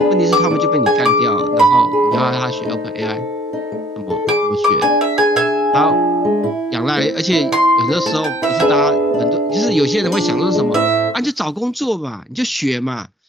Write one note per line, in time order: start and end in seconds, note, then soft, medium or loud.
0.00 0.46 E3 medium
0.00 0.49 B3 medium
0.00 0.50 D4 medium
0.00 0.85 G#4 medium
0.00 2.10 B4 medium
0.33 0.84 D6 medium
0.50 1.00 B3 medium
0.50 1.38 D4 medium
0.86 1.92 G#4 medium
0.86 1.03 G#5 medium
1.03 1.53 B2 medium
1.03 1.57 D6 medium
1.39 2.09 D4 medium
1.57 2.07 B3 medium
1.57 2.63 B5 medium
1.93 2.09 G#4 medium
2.11 2.61 F3 medium
2.11 2.64 A3 medium
2.11 2.64 D#4 medium
2.11 3.01 A4 medium
2.11 4.26 C5 medium
2.65 3.15 A3 medium
2.65 3.52 D#4 soft
3.02 4.09 A4 medium
3.18 3.69 C3 medium
3.53 4.24 D#4 medium
3.72 4.23 A3 medium
4.10 4.25 A4 medium
4.27 4.77 E3 medium
4.27 5.17 G#4 medium
4.27 4.45 D6 medium
4.64 4.81 D6 medium
4.82 5.32 B3 medium
4.82 5.72 D4 medium
4.82 4.99 G#5 medium
5.01 5.17 E5 medium
5.18 6.41 G#4 medium
5.18 5.35 G#5 medium
5.35 5.85 B2 medium
5.35 6.93 E5 medium
5.35 6.93 G#5 medium
5.73 6.42 D4 medium
5.90 6.25 F3 medium
6.25 6.43 G#3 medium
6.43 6.93 A2 medium
6.43 7.32 E4 medium
6.97 7.47 A3 medium
6.97 7.87 C4 medium
7.32 8.42 E4 medium
7.52 8.01 E3 medium
7.52 8.04 C6 loud
7.88 8.59 C4 medium
8.06 8.55 A3 medium
8.06 8.23 A5 medium
8.24 8.41 G5 medium
8.42 8.61 E4 medium
8.42 8.59 E5 medium
8.60 9.10 E3 medium
8.60 9.12 B3 medium
8.60 9.13 D4 medium
8.60 9.48 G#4 medium
8.60 10.74 B4 medium
8.60 9.64 E5 medium
9.14 9.63 B3 medium
9.14 10.03 D4 medium
9.49 10.73 G#4 medium
9.67 10.17 B2 medium
10.04 10.12 C4 medium
10.12 10.74 D4 medium
10.20 10.56 F3 medium
10.55 10.74 G#3 medium
10.73 11.06 A2 medium
10.73 11.06 A3 medium
10.73 11.07 C4 medium
10.73 11.07 E4 medium
10.73 11.08 C5 medium
10.73 11.08 E5 medium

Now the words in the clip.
问题是他们就被你干掉，然后你要让他学 Open AI，怎么怎么学？好，仰赖，而且很多时候不是大家很多，就是有些人会想的是什么？啊，你就找工作嘛，你就学嘛。